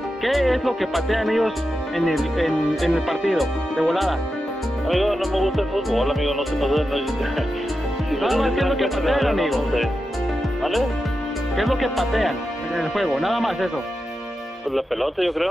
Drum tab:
SH |-x-x-x-x|-x-x-x-x|-x-x-x-x|-x-x-x-x|
BD |--------|--------|o-o-o-o-|o-o-o-o-|

SH |-x-x-x-x|--------|
BD |o-o-o-o-|--------|